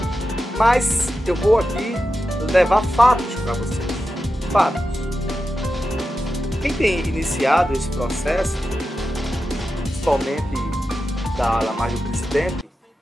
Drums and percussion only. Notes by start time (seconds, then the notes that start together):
0.03 kick, closed hi-hat, open hi-hat, shaker
0.11 snare
0.20 closed hi-hat, shaker
0.30 cross-stick, closed hi-hat, shaker
0.38 snare, closed hi-hat, shaker
0.46 snare
0.55 closed hi-hat, open hi-hat, shaker
0.64 snare
0.73 closed hi-hat, shaker
0.82 cross-stick, closed hi-hat
0.91 kick, closed hi-hat, shaker
0.99 cross-stick, snare, shaker
1.08 snare, closed hi-hat, shaker
1.17 kick, cross-stick
1.25 closed hi-hat
1.34 snare
1.43 kick, closed hi-hat, shaker
1.53 closed hi-hat
1.61 closed hi-hat, shaker
1.69 cross-stick, closed hi-hat, shaker
1.78 snare, closed hi-hat, shaker
1.96 kick, closed hi-hat, shaker
2.14 closed hi-hat, shaker
2.22 closed hi-hat
2.31 closed hi-hat, shaker
2.40 closed hi-hat, shaker
2.49 snare, closed hi-hat, shaker
2.57 cross-stick
2.66 closed hi-hat
2.75 snare
2.83 kick, closed hi-hat, open hi-hat, shaker
2.92 snare
3.01 closed hi-hat, shaker
3.10 cross-stick, closed hi-hat, shaker
3.19 snare, closed hi-hat, shaker
3.27 snare
3.36 closed hi-hat, open hi-hat, shaker
3.46 snare
3.54 closed hi-hat, shaker
3.63 cross-stick, closed hi-hat
3.71 kick, closed hi-hat, shaker
3.80 cross-stick, snare, shaker
3.89 snare, closed hi-hat, shaker
3.98 kick, cross-stick
4.07 closed hi-hat
4.15 snare
4.24 kick, closed hi-hat, shaker
4.34 closed hi-hat
4.41 closed hi-hat, shaker
4.50 cross-stick, closed hi-hat, shaker
4.59 snare, closed hi-hat, shaker
4.77 kick, closed hi-hat, shaker
4.94 closed hi-hat, shaker
5.03 closed hi-hat
5.12 closed hi-hat, shaker
5.21 closed hi-hat, shaker
5.29 snare, closed hi-hat, shaker
5.38 cross-stick
5.47 closed hi-hat
5.56 snare
5.64 kick, closed hi-hat, open hi-hat, shaker
5.73 snare
5.82 closed hi-hat, shaker
5.91 cross-stick, closed hi-hat, shaker
5.98 snare, closed hi-hat, shaker
6.09 snare
6.17 closed hi-hat, open hi-hat, shaker
6.25 snare
6.34 closed hi-hat, shaker
6.43 cross-stick, closed hi-hat
6.52 kick, closed hi-hat, shaker
6.61 cross-stick, snare, shaker
6.69 snare, closed hi-hat, shaker
6.78 kick, cross-stick
6.87 closed hi-hat
6.96 snare
7.04 kick, closed hi-hat, shaker
7.13 closed hi-hat
7.22 closed hi-hat, shaker
7.31 cross-stick, closed hi-hat, shaker
7.40 snare, closed hi-hat, shaker
7.57 kick, closed hi-hat, shaker
7.75 closed hi-hat, shaker
7.84 closed hi-hat
7.92 closed hi-hat, shaker
8.01 closed hi-hat, shaker
8.10 snare, closed hi-hat, shaker
8.19 cross-stick
8.28 closed hi-hat
8.36 snare
8.45 kick, closed hi-hat, open hi-hat, shaker
8.54 snare
8.63 closed hi-hat, shaker
8.71 cross-stick, closed hi-hat, shaker
8.80 snare, closed hi-hat, shaker
8.89 snare
8.97 snare, closed hi-hat, open hi-hat, shaker
9.07 snare
9.15 snare, closed hi-hat, shaker
9.24 cross-stick, snare, closed hi-hat, shaker
9.32 kick, snare, closed hi-hat, shaker
9.41 cross-stick, snare, shaker
9.50 snare, closed hi-hat, shaker
9.59 kick, cross-stick, snare, closed hi-hat
9.67 snare, closed hi-hat
9.77 closed hi-hat
9.85 kick, closed hi-hat, crash, shaker
9.94 closed hi-hat
10.03 closed hi-hat, shaker
10.12 cross-stick, closed hi-hat, shaker
10.20 snare, closed hi-hat, shaker
10.37 kick, closed hi-hat, shaker
10.56 closed hi-hat, shaker
10.73 kick, closed hi-hat, shaker
10.82 closed hi-hat, shaker
10.91 snare, closed hi-hat, shaker
11.00 cross-stick
11.08 closed hi-hat, shaker
11.16 snare
11.26 kick, closed hi-hat, open hi-hat, shaker
11.35 snare
11.44 closed hi-hat, shaker
11.52 cross-stick, shaker
11.61 snare, closed hi-hat, shaker
11.70 snare
11.79 closed hi-hat, open hi-hat, shaker
11.88 snare
11.96 closed hi-hat, shaker
12.05 cross-stick, closed hi-hat
12.14 kick, closed hi-hat, shaker
12.22 cross-stick, snare, shaker
12.31 snare, closed hi-hat, shaker
12.40 kick, cross-stick
12.49 closed hi-hat, shaker
12.57 snare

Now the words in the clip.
Mas eu vou aqui levar fatos para vocês. Fatos. Quem tem iniciado esse processo principalmente da ala mais do presidente,